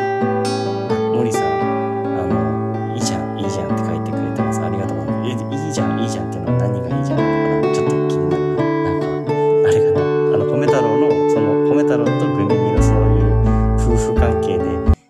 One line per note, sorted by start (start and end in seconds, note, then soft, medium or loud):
0.00 0.20 A2 medium
0.00 0.21 C#4 soft
0.00 0.89 G4 loud
0.21 0.89 A2 medium
0.21 0.45 B3 soft
0.45 1.61 C#4 soft
0.66 3.42 G3 soft
0.89 1.60 A2 medium
0.89 1.06 A4 medium
1.34 2.72 G4 medium
1.60 2.30 A2 medium
1.60 2.04 C#4 soft
2.04 3.01 C#4 soft
2.30 3.00 A2 medium
2.74 4.35 G4 soft
3.00 3.68 A2 medium
3.00 4.11 C#4 soft
3.43 7.17 G3 soft
3.69 4.36 A2 medium
4.12 4.35 C#4 medium
4.38 5.07 A2 medium
4.38 5.50 G4 soft
4.83 5.76 C#4 soft
5.08 5.76 A2 medium
5.52 7.14 G4 soft
5.77 6.46 A2 medium
5.77 7.10 C#4 medium
6.47 6.90 B2 medium
6.91 7.17 C#3 medium
7.11 7.16 D#4 soft
7.17 7.86 D3 medium
7.17 10.40 A3 soft
7.17 9.70 C4 soft
7.17 7.61 E4 medium
7.63 8.30 F#4 medium
7.86 8.57 D3 medium
8.31 8.57 F#4 medium
8.58 9.25 D3 medium
8.58 9.01 E4 medium
9.01 9.17 F#4 medium
9.27 9.94 D3 medium
9.27 10.67 A4 medium
9.71 9.94 C4 soft
9.95 10.65 D3 medium
9.95 11.36 F#4 medium
10.40 12.74 D4 soft
10.67 11.35 D3 medium
10.67 11.09 A4 loud
11.10 12.06 A4 loud
11.36 12.76 D3 medium
11.36 11.80 F#4 soft
11.81 12.74 F#4 soft
12.06 12.49 C3 medium
12.06 12.49 C5 loud
12.49 12.76 B2 medium
12.49 13.89 A4 loud
12.76 13.97 A1 loud
12.76 13.46 A2 medium
12.76 14.94 A3 soft
12.76 14.59 C#4 medium
12.76 13.20 G4 medium
13.20 14.16 G4 soft
13.46 14.15 A2 medium
13.90 14.94 A4 soft
14.16 14.77 E2 medium
14.16 14.85 A2 medium
14.16 14.94 G4 soft
14.60 14.94 C#4 soft
14.86 14.94 E2 medium
14.86 14.94 A2 medium